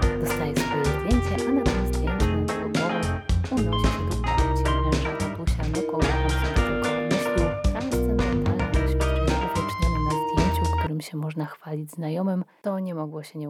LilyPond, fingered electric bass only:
\new Staff \with { instrumentName = "Fingered electric bass" } { \clef bass \time 4/4 \key g \dorian \tempo 4 = 110 g,,4. d,16 r16 f,,8 r8 b,,4 | f,,8 r4 f,,16 r16 f,16 r16 a,,8. f,,16 bes,,8 | c,4. g,16 r16 bes,,8 r8 c,4 | g,,8 r4 g,,16 r16 g,16 r16 b,,8. g,,16 g,8 |
c,4. g,16 r16 bes,,8 r8 e,4 | }